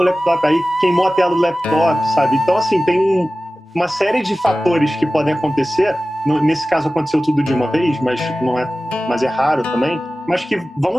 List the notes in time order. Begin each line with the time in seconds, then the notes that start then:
Already playing: D3
0.07 A#5
0.19 B5
1.64 A2 A#5
1.86 A5
3.88 B5
4.06 A5
4.23 A5
4.37 B5
4.46 A2
4.51 A5
7.46 A2 A5
8.19 E3
8.91 A3
9.64 B3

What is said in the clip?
o laptop, aí queimou a tela do laptop, sabe? Então, assim, tem um, uma série de fatores que podem acontecer, nesse caso aconteceu tudo de uma vez, mas não é, mas é raro também, mas que vão